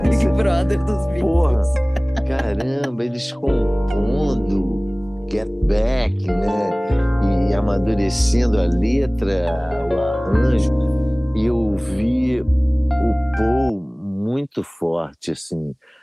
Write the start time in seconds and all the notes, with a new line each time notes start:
Already playing: C5 G#5
0.03 C2 C3 C4 D4 A#4 D5
0.12 D#4
1.34 C2
1.76 C5
3.46 G1 G3 D4 F4 A4 A#4
3.90 F5
5.62 F1
6.05 G2
6.28 F1 A4 F5
6.48 C5 A5
6.71 A4 F5
6.89 A#1 A#2 A#3 C#4 G#4 B4
6.99 C5
8.19 A#1
9.47 G#5
9.71 G#4 F5
9.91 C2 F4 C#5
10.14 D#4 C5
10.32 C2 C3 A#3 D4 D#4 C5
12.48 C2
12.91 F5
13.34 G5